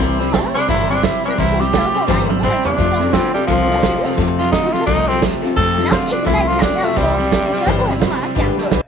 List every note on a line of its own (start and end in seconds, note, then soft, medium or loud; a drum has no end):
0.00 0.39 C2 medium
0.00 0.18 C3 medium
0.00 0.20 C3 medium
0.00 0.20 E3 loud
0.00 0.18 G3 medium
0.00 0.20 G3 medium
0.00 0.19 C4 medium
0.00 0.18 E4 medium
0.00 0.17 C5 loud
0.18 0.32 C3 medium
0.18 0.32 G3 medium
0.18 0.31 G3 medium
0.18 0.32 C4 medium
0.18 0.33 E4 medium
0.18 0.33 C5 medium
0.18 snare soft
0.32 0.53 C3 medium
0.32 0.54 G3 medium
0.32 0.53 A3 loud
0.32 0.55 C4 medium
0.32 0.55 E4 medium
0.32 0.53 C5 medium
0.32 kick medium
0.32 snare loud
0.32 hi-hat pedal medium
0.54 0.66 C3 medium
0.54 0.67 G3 medium
0.54 0.67 G3 soft
0.54 0.68 C4 soft
0.54 0.68 D4 loud
0.54 0.68 E4 soft
0.54 0.68 C5 medium
0.54 muted upright bass stroke medium
0.54 snare soft
0.67 1.08 G1 medium
0.67 0.87 C3 medium
0.67 0.90 C3 medium
0.67 0.90 E3 medium
0.67 0.88 G3 medium
0.67 0.90 G3 loud
0.67 0.90 C4 medium
0.67 0.89 E4 medium
0.67 0.90 E4 loud
0.67 0.88 C5 loud
0.67 kick loud
0.67 snare soft
0.89 1.02 C3 medium
0.89 1.02 G3 medium
0.89 1.01 G3 soft
0.89 1.02 C4 soft
0.89 1.05 D4 loud
0.89 1.03 E4 soft
0.89 1.03 C5 medium
0.89 snare soft
1.03 1.23 C3 medium
1.03 1.25 G3 medium
1.03 1.23 G3 medium
1.03 1.25 C4 medium
1.03 1.25 E4 medium
1.03 1.24 E4 medium
1.03 1.22 C5 medium
1.03 kick loud
1.03 snare loud
1.03 hi-hat pedal medium
1.24 1.36 C3 medium
1.24 1.37 G3 medium
1.24 1.37 G3 soft
1.24 1.38 C4 soft
1.24 1.38 D4 medium
1.24 1.38 E4 soft
1.24 1.38 C5 medium
1.24 muted upright bass stroke medium
1.24 snare soft
1.37 1.78 C2 medium
1.37 1.60 C3 medium
1.37 1.57 C3 medium
1.37 1.60 E3 medium
1.37 1.58 G3 medium
1.37 1.60 G3 medium
1.37 1.59 C4 medium
1.37 1.58 E4 medium
1.37 1.62 E4 medium
1.37 1.57 C5 medium
1.37 kick loud
1.37 snare soft
1.58 1.71 C3 medium
1.58 1.72 G3 medium
1.58 1.71 G3 soft
1.58 1.72 C4 medium
1.58 1.73 E4 medium
1.58 2.28 G4 medium
1.58 1.73 C5 medium
1.58 snare soft
1.72 1.92 C3 medium
1.72 1.94 G3 medium
1.72 1.93 A3 loud
1.72 1.94 C4 medium
1.72 1.93 E4 medium
1.72 1.92 C5 medium
1.72 kick medium
1.72 snare loud
1.72 hi-hat pedal medium
1.93 2.06 C3 medium
1.93 2.06 G3 medium
1.93 2.07 G3 soft
1.93 2.07 C4 soft
1.93 2.07 E4 soft
1.93 2.07 C5 medium
1.93 muted upright bass stroke medium
1.93 snare soft
2.07 2.48 G1 medium
2.07 2.29 C3 medium
2.07 2.27 C3 medium
2.07 2.29 E3 medium
2.07 2.27 G3 loud
2.07 2.30 G3 loud
2.07 2.30 C4 loud
2.07 2.29 E4 loud
2.07 2.27 C5 loud
2.07 kick loud
2.07 snare medium
2.29 2.41 C3 medium
2.29 2.42 G3 medium
2.29 2.41 G3 soft
2.29 2.42 C4 medium
2.29 2.43 E4 medium
2.29 2.43 C5 medium
2.29 high tom medium
2.42 2.62 C3 medium
2.42 2.64 G3 medium
2.42 2.62 G3 loud
2.42 2.65 C4 medium
2.42 2.64 C4 medium
2.42 2.64 E4 medium
2.42 2.63 C5 medium
2.42 kick loud
2.42 hi-hat pedal medium
2.42 mid tom medium
2.64 2.77 C3 medium
2.64 2.77 G3 medium
2.64 2.78 G3 soft
2.64 2.78 C4 soft
2.64 3.14 D4 medium
2.64 2.78 E4 soft
2.64 2.78 C5 medium
2.64 muted upright bass stroke medium
2.64 floor tom medium
2.77 2.97 F2 medium
2.77 3.18 F2 medium
2.77 2.97 C3 medium
2.77 2.99 F3 medium
2.77 3.00 A3 medium
2.77 3.00 C4 medium
2.77 3.00 F4 medium
2.77 2.98 A4 medium
2.77 kick loud
2.77 snare soft
2.99 3.11 F2 medium
2.99 3.12 C3 medium
2.99 3.13 C4 medium
2.99 3.14 F4 medium
2.99 3.13 A4 medium
2.99 snare soft
3.12 3.32 F2 medium
3.12 3.32 D3 medium
3.12 3.34 A3 medium
3.12 3.34 C4 medium
3.12 3.35 C4 medium
3.12 3.34 F4 medium
3.12 3.32 A4 medium
3.12 kick medium
3.12 snare loud
3.12 hi-hat pedal medium
3.34 3.46 F2 medium
3.34 3.47 C3 medium
3.34 3.47 G3 medium
3.34 3.48 C4 soft
3.34 3.48 F4 soft
3.34 3.47 A4 medium
3.34 muted upright bass stroke medium
3.34 snare soft
3.47 3.87 C2 loud
3.47 3.67 F2 medium
3.47 3.67 C3 loud
3.47 4.15 F3 loud
3.47 3.69 F3 medium
3.47 3.70 A3 medium
3.47 3.70 C4 medium
3.47 3.69 F4 medium
3.47 3.68 A4 medium
3.47 kick loud
3.47 snare soft
3.69 3.81 F2 medium
3.69 3.81 C3 medium
3.69 3.82 C4 soft
3.69 3.83 F4 soft
3.69 3.82 A4 medium
3.69 snare soft
3.82 4.02 F2 medium
3.82 4.02 C3 medium
3.82 4.04 A3 medium
3.82 4.04 C4 medium
3.82 4.04 F4 medium
3.82 4.02 A4 medium
3.82 kick medium
3.82 snare loud
3.82 hi-hat pedal medium
4.03 4.16 F2 medium
4.03 4.16 C3 medium
4.03 4.17 C4 medium
4.03 4.17 F4 medium
4.03 4.17 A4 medium
4.03 muted upright bass stroke medium
4.03 snare soft
4.11 snare soft
4.17 4.37 F2 medium
4.17 4.57 F2 medium
4.17 4.37 C3 medium
4.17 4.39 F3 medium
4.17 4.39 A3 medium
4.17 4.39 C4 loud
4.17 4.39 F4 medium
4.17 4.37 A4 loud
4.17 kick loud
4.17 snare soft
4.38 4.50 F2 medium
4.38 4.51 C3 medium
4.38 4.51 C4 medium
4.38 4.52 F4 medium
4.38 4.52 A4 medium
4.38 snare soft
4.51 4.71 F2 medium
4.51 4.71 D3 loud
4.51 4.73 A3 medium
4.51 4.74 C4 medium
4.51 4.75 D#4 medium
4.51 4.73 F4 medium
4.51 4.71 A4 medium
4.51 kick medium
4.51 snare loud
4.51 hi-hat pedal medium
4.72 4.84 F2 medium
4.72 4.85 C3 medium
4.72 4.86 C4 soft
4.72 4.86 F4 medium
4.72 4.87 A4 soft
4.72 muted upright bass stroke medium
4.72 snare soft
4.86 5.27 C2 loud
4.86 5.06 F2 medium
4.86 5.06 C3 medium
4.86 5.08 F3 medium
4.86 5.08 A3 medium
4.86 5.09 C4 medium
4.86 5.09 D#4 loud
4.86 5.08 F4 medium
4.86 5.06 A4 medium
4.86 kick loud
4.86 snare soft
5.07 5.20 F2 medium
5.07 5.20 C3 loud
5.07 5.21 C4 loud
5.07 5.21 C4 soft
5.07 5.22 F4 soft
5.07 5.21 A4 medium
5.07 snare soft
5.21 5.41 F2 medium
5.21 5.41 C3 loud
5.21 5.43 A3 medium
5.21 5.43 C4 medium
5.21 5.43 F4 medium
5.21 5.41 A4 medium
5.21 kick loud
5.21 snare loud
5.21 hi-hat pedal medium
5.42 5.54 F2 medium
5.42 5.55 C3 medium
5.42 5.56 C4 medium
5.42 5.57 F4 medium
5.42 5.56 A4 medium
5.42 muted upright bass stroke medium
5.42 snare soft
5.56 5.76 F2 medium
5.56 5.96 F2 medium
5.56 5.76 C3 medium
5.56 5.78 F3 medium
5.56 5.78 A3 medium
5.56 5.79 C4 medium
5.56 5.77 F4 medium
5.56 5.93 A4 loud
5.56 5.75 A4 medium
5.56 kick loud
5.56 snare soft
5.77 5.89 F2 medium
5.77 5.90 C3 medium
5.77 5.90 C4 soft
5.77 5.91 F4 soft
5.77 5.91 A4 medium
5.77 snare soft
5.90 6.11 F2 medium
5.90 6.11 D3 medium
5.90 6.13 A3 medium
5.90 6.13 C4 medium
5.90 6.11 F4 medium
5.90 6.12 F4 medium
5.90 6.10 A4 medium
5.90 kick medium
5.90 snare loud
5.90 hi-hat pedal loud
6.11 6.25 F2 medium
6.11 6.25 C3 medium
6.11 6.25 C4 soft
6.11 6.26 D4 medium
6.11 6.26 F4 soft
6.11 6.26 A4 medium
6.11 muted upright bass stroke medium
6.11 snare soft
6.25 6.66 C2 medium
6.25 6.46 F2 medium
6.25 6.46 C3 medium
6.25 6.47 F3 medium
6.25 6.48 A3 medium
6.25 6.48 C4 medium
6.25 6.49 E4 medium
6.25 6.47 F4 medium
6.25 6.45 A4 medium
6.25 kick loud
6.25 snare soft
6.46 6.60 F2 medium
6.46 6.60 C3 medium
6.46 6.60 C4 soft
6.46 6.63 F4 medium
6.46 6.62 F4 soft
6.46 6.61 A4 medium
6.46 snare soft
6.60 6.81 F2 medium
6.60 6.81 C3 medium
6.60 6.82 A3 medium
6.60 6.83 C4 medium
6.60 6.85 D4 medium
6.60 6.83 F4 medium
6.60 6.81 A4 medium
6.60 kick medium
6.60 snare loud
6.60 hi-hat pedal medium
6.82 6.95 F2 medium
6.82 6.94 C3 medium
6.82 6.99 A3 loud
6.82 6.96 C4 soft
6.82 6.97 F4 soft
6.82 6.96 A4 medium
6.82 muted upright bass stroke medium
6.82 snare soft
6.90 snare soft
6.95 7.36 C2 medium
6.95 7.17 C3 medium
6.95 7.15 C3 medium
6.95 7.18 E3 medium
6.95 7.16 G3 loud
6.95 7.18 G3 medium
6.95 7.99 G3 loud
6.95 7.18 C4 medium
6.95 7.17 E4 medium
6.95 7.16 C5 medium
6.95 kick loud
6.95 snare soft
7.17 7.30 C3 medium
7.17 7.30 G3 medium
7.17 7.29 G3 medium
7.17 7.30 C4 soft
7.17 7.31 E4 medium
7.17 7.31 C5 medium
7.17 snare soft
7.30 7.51 C3 medium
7.30 7.52 G3 medium
7.30 7.51 A3 medium
7.30 7.53 C4 medium
7.30 7.52 E4 medium
7.30 7.51 C5 medium
7.30 kick medium
7.30 snare loud
7.30 hi-hat pedal medium
7.52 7.65 C3 medium
7.52 7.65 G3 medium
7.52 7.66 G3 soft
7.52 7.66 C4 soft
7.52 7.66 E4 medium
7.52 7.66 C5 medium
7.52 muted upright bass stroke medium
7.52 snare soft
7.65 8.06 G1 medium
7.65 7.87 C3 medium
7.65 7.86 C3 medium
7.65 7.88 E3 loud
7.65 7.86 G3 medium
7.65 7.88 G3 medium
7.65 7.87 C4 medium
7.65 7.87 E4 loud
7.65 7.86 C5 loud
7.65 kick loud
7.65 snare soft
7.87 8.00 C3 medium
7.87 8.00 G3 medium
7.87 7.98 G3 soft
7.87 8.00 C4 soft
7.87 8.01 E4 medium
7.87 8.01 C5 medium
7.87 snare soft
7.99 8.21 C3 medium
7.99 8.22 G3 medium
7.99 8.21 G3 medium
7.99 8.23 C4 medium
7.99 8.21 E4 medium
7.99 8.20 C5 medium
7.99 kick medium
7.99 snare loud
7.99 hi-hat pedal medium
8.22 8.35 C3 medium
8.22 8.35 G3 medium
8.22 8.34 G3 soft
8.22 8.35 C4 soft
8.22 8.36 E4 medium
8.22 8.36 C5 medium
8.22 muted upright bass stroke medium
8.22 snare soft
8.35 8.52 G1 medium
8.35 8.56 G2 medium
8.35 8.56 D3 medium
8.35 8.57 G3 medium
8.35 8.58 D4 medium
8.35 8.58 G4 medium
8.35 8.55 B4 medium
8.35 kick loud
8.35 snare soft
8.57 8.70 G2 medium
8.57 8.70 D3 medium
8.57 8.70 D4 medium
8.57 8.71 G4 medium
8.57 8.71 B4 medium
8.57 muted upright bass stroke medium
8.57 snare soft
8.71 8.81 B1 medium
8.71 8.81 G2 medium
8.71 8.81 E3 loud
8.71 8.81 G3 medium
8.71 8.81 D4 medium
8.71 8.81 G4 medium
8.71 8.81 B4 medium
8.71 kick medium
8.71 snare loud
8.71 hi-hat pedal medium